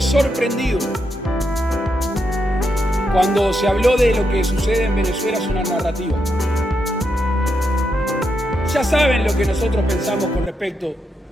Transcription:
Already playing: C2 C3 G3 C4 D4 E4 G4 B4
0.19 C4 D4 E4 G4 B4, cabasa
0.35 cabasa
0.51 cabasa
0.65 G1
0.79 C4 D4 E4 G4 B4, cabasa
0.95 kick, cross-stick, cabasa
1.11 cabasa
1.24 C4 D4 E4 G4 D5, kick
1.40 G1, cabasa
1.56 C2, cabasa
1.69 C4 D4 E4 G4 B4, cabasa
1.86 C2, kick
2.02 cabasa
2.14 G1 G3 B3 D4 F#4 A4 B4 F#5, kick, cabasa
2.32 cabasa
2.61 G3 B3 D4 F#4 A4, cabasa
2.77 cabasa
2.93 cabasa
3.07 D1 G4
3.22 G3 B3 D4 F#4 A4, cabasa
3.37 B4, kick, cross-stick, cabasa
3.53 cabasa
3.68 B1 G3 B3 D4 F#4 D5, kick
3.83 cabasa
3.97 G1, cabasa
4.13 G3 B3 D4 F#4 A4, cabasa
4.44 cabasa
4.57 G3 B3 D4 F#4 A4, kick, cabasa
4.75 cabasa
5.03 G3 B3 D4 F#4 A4, cabasa
5.19 cabasa
5.35 cabasa
5.49 D1
5.63 G3 B3 D4 F#4 A4, cabasa
5.79 kick, cross-stick, cabasa
5.96 cabasa
6.10 D2 A4, kick
6.26 cabasa
6.39 G3 B3 D4 F#4 B4, cabasa
6.56 cabasa
6.70 B1, kick
6.87 cabasa
7.00 C2 C3 C4 D4 E4 G4 B4, kick, cabasa
7.17 cabasa
7.46 C4 D4 E4 G4 B4, cabasa
7.62 cabasa
7.78 cabasa
7.91 G1 C5
8.07 C4 D4 E4 G4 B4, cabasa
8.22 A4, kick, cross-stick, cabasa
8.39 cabasa
8.52 E2 C4 D4 E4 G4 D5, kick
8.69 cabasa
8.83 C2 G4, cabasa
8.97 C4 D4 E4 G4 B4, cabasa
9.29 cabasa
9.43 C4 D4 E4 G4 B4, kick, cabasa
9.60 cabasa
9.88 C4 D4 E4 G4 B4, cabasa
10.05 cabasa
10.20 cabasa
10.35 G1

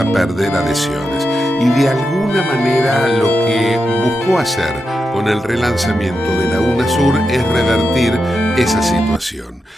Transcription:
Already playing: A2 C#4
0.06 A#4
0.38 D3 D4 A4 F5
0.71 D5
1.02 C#3 E4 A#4 E5
1.66 D3 A4 F5
1.98 A5
2.30 F4 A4 G5
2.61 F5
2.92 A#2 F4 A#4 G5
3.24 E5
3.56 F4 A#4 F5
3.88 G5
4.20 C3 F4 A4 A5
4.85 C3 E4 G4
5.51 F2 C3 A4
5.66 F3
5.82 A3 F5
5.98 C4
6.14 E2 E3 A#4 G5
6.30 G3
6.46 A#3
6.62 C4
6.78 F2 C3 A4 A5
6.95 F3
7.10 A3
7.25 C4
7.40 E2 E3 A#4 E5
7.56 G3
7.71 A#3
7.87 C4
8.03 F2 C3 A4
8.18 F3
8.34 A3 G5
8.50 C4
8.67 D2 D3 F4 A5
8.83 F3
8.98 A3 F5

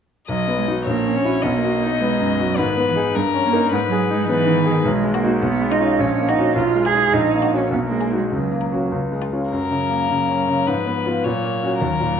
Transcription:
0.28 B1 F#3 D#5
0.48 B3
0.57 G#3
0.68 D#4 F#4
0.86 A#1 A#3 C#5
1.06 C#4
1.15 C#4
1.25 E4 F#4
1.43 B1 B3 D#5
1.57 A#3
1.63 F#4
1.82 D#4
1.86 B3
2.01 G#3 B3
2.20 F#2
2.38 F#4
2.45 F#3
2.57 G#2 D#3 B4
2.77 B3
2.86 E3
2.95 D#4 G#4
3.15 G2 G3 A#4
3.34 C#4
3.43 A#3
3.52 D#4 A#4
3.72 G#2 G#3 B4
3.86 F#3
3.91 G#4
4.10 D#4
4.15 G#3
4.28 E3 B3 B4
4.47 D#3
4.65 G#4
4.71 D#3
4.85 B1 G#3
5.04 G#3
5.14 A#3 F#4
5.23 D#4 F#4
5.42 B1 B3
5.61 G#3
5.71 D#4 F4
5.79 C#4 F4
5.98 A#1 C#4
6.18 A#3
6.28 D#4 F#4
6.37 C#4 F#4
6.56 B1 F4
6.75 G#3
6.85 G#4
6.94 D#4 G#4
7.13 A#1 D#4
7.33 A#3
7.43 F#4
7.52 C#4 F#4
7.57 C#4
7.71 B1 B3
7.87 A#3
7.91 G#3
8.01 G#4
8.11 D#4 F#4
8.17 G#3
8.32 C#2 F#3
8.51 A#3
8.61 A#4
8.72 C#4 F#4
8.91 C#2
9.11 G#3
9.22 F4
9.32 C#4 F4
9.51 F#2 F#3 A#4
9.71 C#3
9.89 A#3
10.09 C#3
10.29 C#4
10.48 C#3
10.66 G#2 F3 B4
10.86 B3
11.06 B3 F4
11.24 A#2 F#3 C#5
11.44 A#3
11.62 C#4 F#4
11.81 D#2 A#4
12.00 A#2

